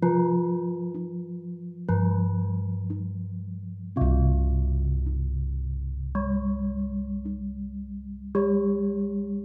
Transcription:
Already playing: kettle gongs F3
0.02 bronze metallophone F3, kettle gongs F4
0.95 kettle gongs D#4
1.89 kettle gongs G2, bronze metallophone F3
2.90 kettle gongs D#4
3.96 bronze metallophone C3, kettle gongs C4
4.01 kettle gongs C2
5.06 kettle gongs D#4
6.15 bronze metallophone G3
7.25 kettle gongs D#4
8.35 bronze metallophone G3, kettle gongs G4

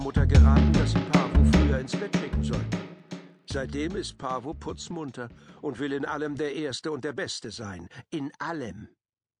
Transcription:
0.16 upright bass E1
0.35 upright bass D2, kick, closed hi-hat
0.56 snare
0.74 upright bass A1, snare, closed hi-hat
0.96 snare
1.13 snare, closed hi-hat
1.35 upright bass D2
1.53 upright bass D2, snare, closed hi-hat
1.92 snare, closed hi-hat
2.13 snare, closed hi-hat
2.33 upright bass D2
2.53 upright bass A1, snare, closed hi-hat
2.72 snare, closed hi-hat
3.11 snare, closed hi-hat
3.50 upright bass D2, kick, closed hi-hat
3.90 upright bass A1, snare, closed hi-hat
4.29 snare, closed hi-hat
4.51 upright bass D2
4.69 upright bass D2, kick, closed hi-hat
4.91 snare
5.08 closed hi-hat
5.30 upright bass D2, snare
5.48 snare, closed hi-hat
5.87 closed hi-hat
6.08 kick
6.27 upright bass A1, snare, closed hi-hat

